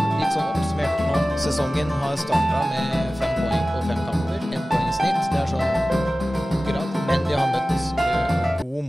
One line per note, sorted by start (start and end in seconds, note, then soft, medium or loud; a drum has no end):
0.00 0.20 A2 medium
0.00 0.51 A2 soft
0.00 0.49 G3 soft
0.00 0.50 C#4 medium
0.00 0.50 E4 medium
0.00 0.25 A5 loud
0.10 0.24 A4 medium
0.10 0.24 C#5 medium
0.10 0.24 E5 medium
0.10 pandeiro soft
0.22 0.79 G5 medium
0.22 muted cavaquinho stroke soft
0.22 pandeiro medium
0.38 0.53 A4 soft
0.38 0.53 C#5 medium
0.38 0.53 E5 medium
0.38 pandeiro medium
0.53 0.93 E2 loud
0.53 1.11 E3 medium
0.53 0.82 G3 medium
0.53 0.82 C#4 medium
0.53 0.83 E4 medium
0.53 0.82 G4 medium
0.53 0.83 A4 soft
0.53 0.83 C#5 medium
0.53 0.84 E5 medium
0.53 pandeiro medium
0.71 pandeiro soft
0.83 0.98 G4 medium
0.83 0.98 A4 medium
0.83 0.97 C#5 medium
0.83 1.11 E5 medium
0.83 0.96 E5 medium
0.83 pandeiro medium
0.98 1.11 E2 medium
0.98 1.39 A3 medium
0.98 1.39 C4 medium
0.98 1.39 F4 medium
0.98 1.13 A4 medium
0.98 1.13 C#5 medium
0.98 1.12 E5 medium
0.98 pandeiro medium
1.14 1.65 D2 loud
1.14 1.71 D3 medium
1.14 1.28 F4 medium
1.14 1.28 A4 medium
1.14 1.28 C5 medium
1.14 1.99 D5 medium
1.14 1.28 D5 medium
1.14 pandeiro medium
1.30 1.42 A4 soft
1.30 1.43 C5 medium
1.30 1.43 D5 medium
1.30 pandeiro soft
1.43 1.99 A3 medium
1.43 1.99 C4 medium
1.43 1.99 F4 medium
1.43 muted cavaquinho stroke soft
1.43 pandeiro medium
1.57 1.88 A4 medium
1.57 1.87 C5 medium
1.57 1.87 D5 medium
1.57 pandeiro medium
1.74 1.99 D2 medium
1.74 2.30 A2 medium
1.74 pandeiro medium
1.89 2.02 A4 soft
1.89 2.03 C5 medium
1.89 2.03 D5 medium
1.89 pandeiro soft
2.03 2.21 A3 medium
2.03 2.21 C4 soft
2.03 2.17 F4 soft
2.03 2.21 F4 medium
2.03 2.17 A4 soft
2.03 2.17 C5 soft
2.03 2.16 D5 soft
2.03 pandeiro medium
2.17 2.32 A4 medium
2.17 2.32 C5 medium
2.17 2.31 D5 medium
2.17 pandeiro medium
2.32 2.59 E2 loud
2.32 2.90 E3 soft
2.32 2.73 G#3 soft
2.32 2.74 B3 medium
2.32 2.47 E4 soft
2.32 2.74 E4 medium
2.32 2.48 G#4 medium
2.32 2.48 B4 medium
2.32 2.48 E5 medium
2.32 2.63 A5 loud
2.32 pandeiro medium
2.49 2.62 G#4 medium
2.49 2.62 B4 medium
2.49 2.62 E5 medium
2.49 pandeiro soft
2.61 2.93 G#5 medium
2.61 muted cavaquinho stroke soft
2.61 pandeiro medium
2.77 2.88 G#3 medium
2.77 2.88 B3 medium
2.77 2.88 E4 medium
2.77 2.92 G#4 medium
2.77 2.91 B4 medium
2.77 2.91 E5 medium
2.77 pandeiro medium
2.91 3.31 B1 medium
2.91 3.49 B2 medium
2.91 3.21 G#3 medium
2.91 3.21 B3 medium
2.91 3.20 E4 soft
2.91 3.21 E4 medium
2.91 3.21 G#4 medium
2.91 3.21 B4 medium
2.91 2.98 E5 medium
2.91 3.22 E5 medium
2.91 pandeiro medium
3.08 pandeiro soft
3.20 3.36 E4 medium
3.20 3.36 G#4 medium
3.20 3.36 B4 medium
3.20 3.52 E5 medium
3.20 3.35 E5 medium
3.20 pandeiro medium
3.36 3.50 B1 medium
3.36 3.77 G#3 medium
3.36 3.77 B3 medium
3.36 3.78 E4 medium
3.36 3.51 G#4 medium
3.36 3.51 B4 medium
3.36 3.51 E5 medium
3.36 pandeiro medium
3.51 4.03 E2 loud
3.51 4.09 E3 medium
3.51 3.66 E4 soft
3.51 3.66 G#4 soft
3.51 3.66 B4 soft
3.51 3.66 E5 soft
3.51 4.37 G#5 medium
3.51 pandeiro medium
3.67 3.80 G#4 soft
3.67 3.80 B4 medium
3.67 3.81 E5 medium
3.67 pandeiro soft
3.81 4.37 G#3 medium
3.81 4.37 B3 medium
3.81 4.37 E4 medium
3.81 muted cavaquinho stroke soft
3.81 pandeiro medium
3.95 4.26 G#4 medium
3.95 4.25 B4 medium
3.95 4.25 E5 medium
3.95 pandeiro medium
4.12 4.38 E2 medium
4.12 4.69 B2 medium
4.12 pandeiro medium
4.27 4.40 G#4 medium
4.27 4.40 B4 medium
4.27 4.40 E5 medium
4.27 pandeiro soft
4.40 4.59 G#3 medium
4.40 4.59 B3 medium
4.40 4.55 E4 soft
4.40 4.60 E4 medium
4.40 4.55 G#4 soft
4.40 4.54 B4 soft
4.40 4.53 E5 soft
4.40 pandeiro medium
4.55 4.70 G#4 soft
4.55 4.70 B4 medium
4.55 4.69 E5 medium
4.55 pandeiro medium
4.71 4.97 A1 medium
4.71 5.28 A2 soft
4.71 4.89 G3 soft
4.71 4.89 C4 soft
4.71 4.90 E4 medium
4.71 4.85 G4 soft
4.71 4.85 C5 soft
4.71 4.85 E5 medium
4.71 4.99 A5 loud
4.71 4.85 A5 medium
4.71 pandeiro medium
4.86 4.99 C5 medium
4.86 4.99 E5 medium
4.86 5.00 A5 medium
4.86 pandeiro soft
5.00 5.41 G3 soft
5.00 5.41 C4 medium
5.00 5.42 E4 medium
5.00 5.62 G5 loud
5.00 muted cavaquinho stroke soft
5.00 pandeiro medium
5.14 5.30 C5 soft
5.14 5.29 E5 medium
5.14 5.29 A5 medium
5.14 pandeiro medium
5.30 5.69 E2 medium
5.30 5.88 E3 medium
5.30 5.59 G4 soft
5.30 5.59 C5 soft
5.30 5.60 E5 soft
5.30 5.60 A5 medium
5.30 pandeiro medium
5.46 5.86 G3 medium
5.46 5.86 C4 medium
5.46 5.86 E4 medium
5.46 pandeiro soft
5.59 5.74 G4 medium
5.59 5.75 C5 medium
5.59 5.88 E5 medium
5.59 5.74 E5 medium
5.59 5.73 A5 medium
5.59 pandeiro medium
5.74 5.88 B1 loud
5.74 5.90 C5 medium
5.74 5.89 E5 medium
5.74 5.89 A5 medium
5.74 pandeiro medium
5.90 6.42 C2 loud
5.90 6.47 C3 medium
5.90 6.08 G3 medium
5.90 6.08 A#3 medium
5.90 6.04 E4 soft
5.90 6.08 E4 medium
5.90 6.05 A#4 soft
5.90 6.76 C5 medium
5.90 6.05 C5 medium
5.90 6.05 E5 medium
5.90 pandeiro medium
6.06 6.19 A#4 soft
6.06 6.19 C5 soft
6.06 6.19 E5 medium
6.06 pandeiro soft
6.20 6.60 G3 medium
6.20 6.61 A#3 medium
6.20 6.61 E4 medium
6.20 muted cavaquinho stroke soft
6.20 pandeiro medium
6.33 6.64 A#4 medium
6.33 6.63 C5 medium
6.33 6.63 E5 medium
6.33 pandeiro medium
6.50 6.76 C2 medium
6.50 7.07 G2 soft
6.50 pandeiro medium
6.65 6.91 G3 medium
6.65 6.91 A#3 medium
6.65 6.91 E4 medium
6.65 6.78 A#4 medium
6.65 6.79 C5 medium
6.65 6.79 E5 medium
6.65 pandeiro soft
6.79 6.93 E4 soft
6.79 6.93 A#4 soft
6.79 6.93 C5 medium
6.79 6.92 E5 medium
6.79 pandeiro medium
6.93 7.24 C4 medium
6.93 7.25 E4 medium
6.93 7.25 A4 medium
6.93 7.09 A#4 medium
6.93 7.08 C5 medium
6.93 7.08 E5 medium
6.93 pandeiro medium
7.08 7.35 F2 loud
7.08 7.67 F3 medium
7.08 7.24 F4 soft
7.08 7.24 A4 medium
7.08 7.15 C5 medium
7.08 7.24 C5 medium
7.08 7.24 E5 soft
7.08 pandeiro medium
7.25 7.65 C4 medium
7.25 7.66 E4 medium
7.25 7.38 A4 medium
7.25 7.66 A4 medium
7.25 7.38 C5 medium
7.25 7.39 E5 medium
7.25 pandeiro soft
7.38 7.94 G5 medium
7.38 muted cavaquinho stroke soft
7.38 pandeiro medium
7.53 7.68 A4 medium
7.53 7.68 C5 medium
7.53 7.68 E5 medium
7.53 pandeiro medium
7.69 8.08 C2 loud
7.69 8.27 C3 medium
7.69 7.98 C4 medium
7.69 7.98 E4 medium
7.69 7.97 F4 medium
7.69 7.97 A4 medium
7.69 7.98 A4 medium
7.69 7.98 C5 medium
7.69 7.98 E5 medium
7.69 pandeiro medium
7.84 pandeiro soft
7.98 8.12 F4 medium
7.98 8.13 A4 medium
7.98 8.12 C5 medium
7.98 8.11 E5 medium
7.98 8.45 F5 loud
7.98 pandeiro medium
8.12 8.26 C2 loud
8.12 8.54 A3 medium
8.12 8.54 D4 medium
8.12 8.27 A4 medium
8.12 8.54 A4 medium
8.12 8.28 C5 medium
8.12 8.27 E5 medium
8.12 pandeiro medium
8.28 8.62 F2 loud
8.28 8.62 F3 medium
8.28 8.42 D4 soft
8.28 8.43 A4 soft
8.28 8.43 D5 soft
8.28 8.42 F5 medium
8.28 pandeiro medium
8.44 8.57 A4 soft
8.44 8.57 D5 medium
8.44 8.51 E5 medium
8.44 8.57 F5 medium
8.44 pandeiro soft
8.58 8.62 A3 medium
8.58 8.62 D4 medium
8.58 muted cavaquinho stroke soft
8.58 pandeiro medium